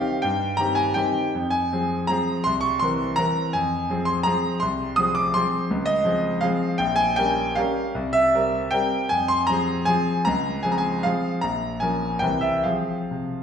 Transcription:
Already playing: D#3 C4 G4 F5
0.22 G2 G5
0.57 D#3 C4 G4 A#5
0.75 G#5
0.94 D#3 C4 G4 G5
1.35 F2
1.50 G#5
1.73 F3 C4 G#4
2.07 F3 C4 G#4 A#5
2.44 C2 C6
2.61 C#6
2.79 E3 C4 A#4 C6
3.16 E3 C4 A#4 A#5
3.53 F2 G#5
3.90 F3 C4 G#4
4.05 C6
4.23 F3 C4 G#4 A#5
4.60 C2 C6
4.96 F3 C4 G#4 D#6
5.15 D6
5.34 F3 C4 G#4 C6
5.71 C#2
5.86 D#5
6.05 F3 C4 G#4
6.41 F3 C4 G#4 F5
6.78 A#1 G5
6.96 G#5
7.16 G3 C#4 A#4 G5
7.55 G3 C#4 A#4 F5
7.95 C2
8.13 E5
8.34 G3 C4 A#4
8.71 G3 C4 A#4 G5
9.09 F2 G#5
9.28 C6
9.47 F3 C4 G#4 A#5
9.85 F3 C4 G#4 G#5
10.25 C#2 A#5
10.63 F3 C4 G#4 G#5
10.72 A#5
10.78 G#5
11.03 F3 C4 G#4 F5
11.41 A#1 A#5
11.80 F3 C#4 A#4 G#5
12.19 C2 E3 C4 A#4 G5
12.41 E5
12.64 F3 C4 G#4 F5
13.11 C3

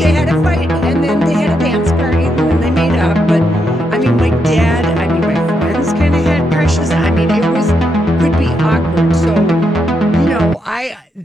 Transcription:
0.05 E2
0.18 B2
0.31 D#3
0.44 E2
0.57 E2
0.69 E3
0.82 E2
0.95 E3
1.08 G#3
1.21 E3
1.34 G#3
1.47 E2
1.60 B3
1.73 G#3
1.86 E2
1.99 E3
2.12 E2
2.25 B2
2.38 D#3
2.51 E2
2.64 E2
2.77 E3
2.90 E2
3.03 E3
3.15 G#3
3.28 E3
3.41 G#2
3.54 G#2
3.67 B2
3.80 E3
3.93 G#3
4.06 A#2
4.19 E2
4.32 B2
4.45 D#3
4.57 E2
4.71 E2
4.83 E3
4.96 E2
5.09 E3
5.22 G#3
5.35 E3
5.48 G#3
5.61 E2
5.74 B3
5.87 G#3
6.00 E2
6.13 E3
6.26 E2
6.39 B2
6.51 D#3
6.65 E2
6.77 E2
6.90 E3
7.04 E2
7.17 E3
7.29 G#3
7.42 E3
7.55 G#3
7.68 E2
7.81 B3
7.94 G#3
8.07 E2
8.20 E3
8.33 E2
8.46 B2
8.59 D#3
8.71 E2
8.84 E2
8.97 E3
9.10 E2
9.23 E3
9.36 G#3
9.49 E3
9.62 G#3
9.75 E2
9.88 B3
10.01 G#3
10.14 E2
10.27 E3
10.40 E2

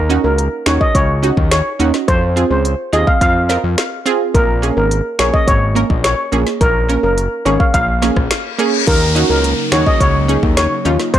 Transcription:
Already playing: D#2
0.09 C#4 D#4 F#4, closed hi-hat
0.24 C#2 A#4
0.38 closed hi-hat
0.66 D#2 C#4 D#4 F#4 C#5, finger snap, snare, closed hi-hat
0.81 D#5, kick
0.95 C#2 C#5, kick, closed hi-hat
1.23 C#4 D#4 F#4, closed hi-hat
1.37 D#2, kick
1.51 C#5, finger snap, snare, closed hi-hat
1.79 D#2 C#4 D#4 F#4, closed hi-hat
1.94 snare
2.08 F2 C5, kick, closed hi-hat
2.36 C4 F4 G#4, closed hi-hat
2.51 C#2 C5
2.65 closed hi-hat
2.93 D#2 C4 F4 G#4 D#5, closed hi-hat
3.07 F5, kick
3.21 F2 F5, kick, closed hi-hat
3.49 C4 F4 A#4, snare, closed hi-hat
3.64 F2
3.78 finger snap, snare, closed hi-hat
4.06 C4 F4 G#4, closed hi-hat
4.34 A#1 A#4, kick, closed hi-hat
4.62 A#3 C#4 G#4, closed hi-hat
4.77 G#1 A#4
4.91 closed hi-hat
5.19 A#1 A#3 C#4 G#4 C#5, finger snap, snare, closed hi-hat
5.34 D#5, kick
5.47 G#1 C#5, kick, closed hi-hat
5.75 A#3 C#4 A#4, closed hi-hat
5.90 A#1, kick
6.04 C#5, finger snap, snare, closed hi-hat
6.32 A#1 A#3 C#4 G#4, closed hi-hat
6.47 snare
6.61 A#1 A#4, kick, closed hi-hat
6.89 A#3 C#4 A#4, closed hi-hat
7.03 F#1 A#4
7.18 closed hi-hat
7.45 G#1 A#3 C#4 G#4 C#5, closed hi-hat
7.60 F5, kick
7.74 A#1 F5, kick, closed hi-hat, reverse cymbal
8.02 A#3 C#4 G#4, snare, closed hi-hat
8.16 A#1, kick, cross-stick
8.31 finger snap, snare, closed hi-hat
8.59 A#3 C#4 G#4, closed hi-hat
8.87 D#2 C#3 F#3 A#3 D#4 A#4, kick, closed hi-hat, crash, downlifter
9.15 C#4 D#4 F#4, closed hi-hat
9.30 C#2 A#4
9.44 closed hi-hat
9.72 D#2 C#4 D#4 F#4 C#5, finger snap, snare, closed hi-hat
9.87 D#5, kick
10.00 C#2 C#5, kick, closed hi-hat
10.28 C#4 D#4 G#4, closed hi-hat
10.43 D#2, kick
10.57 C#5, finger snap, snare, closed hi-hat
10.85 D#2 C#4 D#4 F4, closed hi-hat
10.99 snare
11.14 F2 C3 F3 G#3 F4 C5, kick, closed hi-hat

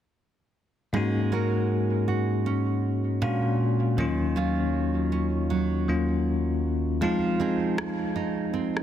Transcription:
0.93 G#2 G#3 A#3 C#4 D#4 F#4
1.32 C#4 F#4 A#4
2.08 F#4
2.46 C#4
3.22 A#2 G#3 C#4 D4 F#4
3.97 D#2 D#3 F#3 A#3 C#4 F4
4.36 F#3 C#4 F4
5.12 C#4
5.50 F#3
5.88 D#2 F#3 A#3 C#4 F4
7.01 F3 G#3 C4 D#4 F4
7.40 C4 D#4 G#4
7.78 cross-stick
8.16 D#4
8.54 C4
8.77 cross-stick

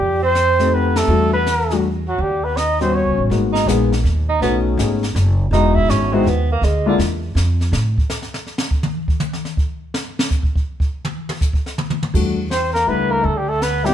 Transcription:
Already playing: F2 G3 G4
0.22 C4 C5
0.35 snare, hi-hat pedal
0.59 A3 C4 D#4 G4, snare
0.74 B3 B4
0.96 A3 A4, snare, ride
1.08 E2 G3 A3 D4 F#4, brush sweep
1.33 B3 B4
1.46 snare, hi-hat pedal
1.70 G3 A3 D4 F#4, snare
2.07 F#3 F#4
2.18 D#2 G3 G4, brush sweep
2.44 B3 B4
2.57 D#4 D#5, snare, hi-hat pedal
2.80 G3 B3 C4 C#4 F#4 C5, snare
2.92 C#4 C#5
3.04 C#2
3.17 A1
3.30 G#1 G#3 A#3 B3 D#4 F#4, brush sweep, snare
3.53 D#4, snare
3.66 A#1 G#3 A#3 B3 D#4 G#4, snare, hi-hat pedal
3.92 snare
4.04 D#2, snare
4.29 D#4
4.41 B1 A3 B3 C#4 D#4 F#4, brush sweep, snare
4.77 G#1 A3 B3 C#4 D#4 G#4, snare, hi-hat pedal
5.03 snare
5.15 F#1, snare, hi-hat pedal
5.51 E1 G#3 B3 D#4 E4 F#4, brush sweep, snare
5.74 E4, kick
5.88 G#1 C#4, snare, hi-hat pedal
6.13 G#3 B3 C4 D#4 E4 F#4
6.25 D#2 B3, snare
6.52 A#3
6.62 D2 G#3, brush sweep, snare
6.86 D3 G#3 A#3 D4 E4 F4
6.98 E2, snare, hi-hat pedal
7.35 F2, snare, hi-hat pedal
7.61 snare
7.72 A2, snare
7.98 kick
8.10 snare, hi-hat pedal
8.22 snare
8.34 snare
8.47 snare
8.58 snare
8.71 kick
8.83 mid tom
9.08 kick
9.20 hi-hat pedal, mid tom
9.33 snare
9.45 snare
9.57 kick
9.94 snare
10.19 snare
10.31 kick, hi-hat pedal
10.43 kick
10.56 kick
10.80 kick
11.05 mid tom
11.29 mid tom
11.41 kick, hi-hat pedal
11.53 kick
11.66 snare
11.78 mid tom
11.90 mid tom
12.03 mid tom
12.13 E2 G3 A3 D4 F#4, brush sweep, kick, crash
12.51 C4 C5, snare, hi-hat pedal
12.73 A#3 A#4, snare
12.86 C#2 G3 A3 B3 D4 E4 B4
13.10 A#3 A#4
13.24 D2 A3 A4, brush sweep
13.35 G3 G4
13.49 A3 A4
13.61 B3 B4, snare, hi-hat pedal
13.84 F#3 G3 B3 C4 E4 G4, snare

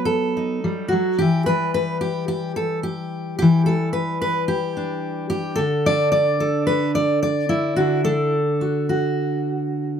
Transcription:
Already playing: F#3 B3
0.05 A4
0.37 D#4
0.64 G3
0.88 F#3 F#4
1.18 E3 G4
1.46 G3 B4
1.74 B4
2.01 G4
2.28 G4
2.56 A4
2.83 G4
3.39 E3 G4
3.66 G3 A4
3.93 B4
4.22 B4
4.48 G4
4.77 D4
5.30 G4
5.56 D3 A4
5.86 D4 D5
6.12 D5
6.40 A4
6.67 B4
6.95 D5
7.23 D5
7.49 E4
7.76 D3 F#4
8.04 D4 A4
8.61 F#4
8.89 F#4

